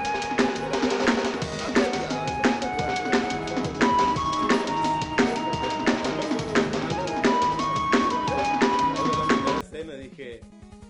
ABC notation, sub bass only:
X:1
M:4/4
L:1/8
Q:"Swing 16ths" 1/4=175
K:Elyd
V:1 name="Sub bass" clef=bass
D,,,2 z G,,, z4 | G,,, z2 G,,,2 D,,,3- | D,,,2 z G,,, G,,,2 D,,, C,, | G,,, z2 G,,,2 D,,,3- |
D,,,2 z G,,, z G,,,2 G,,, | G,,, z2 G,,,2 D,,,3- | D,,,2 z G,,, G,,,2 D,,, C,, |]